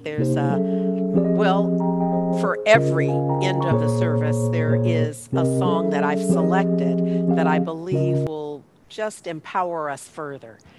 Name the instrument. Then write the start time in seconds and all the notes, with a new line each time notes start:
tine electric piano
0.18 C3 A#3 D#4 G4 C5
0.50 F#3 C#4 G#4 A4 E5
1.14 F3 C4 G4 G#4 D5
1.25 D#5
1.80 G5 A#5
2.01 D#5 G5
2.12 C5 D#5
2.33 G#4 C5
2.74 C#3 C#4 F4 A#4
2.78 D#5
3.08 F5 G#5
3.29 G5 A#5
3.61 A#5 C#6
3.71 A#2 A#3 G#4 C5 C#5
4.68 A#2 A#3 G#4 C5 C#5
5.32 C3 C4 G4 A#4 D#5
5.65 F#3 C#4 G#4 A4 D#5
5.75 E5
6.29 F3 C4 G4 G#4 C#5
6.40 D#5
7.28 F3 C4 G4 G#4 F5
7.92 C#3 C#4 F4 A#4 D#5